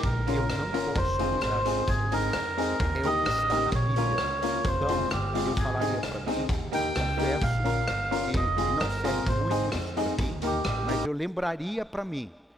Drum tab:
HH |xxxxxxxx|xxxxxxxx|xxxxxxxx|xxxxxxxx|
SD |--r---r-|--r---r-|--r---r-|--r---r-|
BD |o---o---|o---o---|o---o---|o---o---|

HH |xxxxxxxx|xxxxxxxx|
SD |--r---r-|--r---r-|
BD |o---o---|o---o---|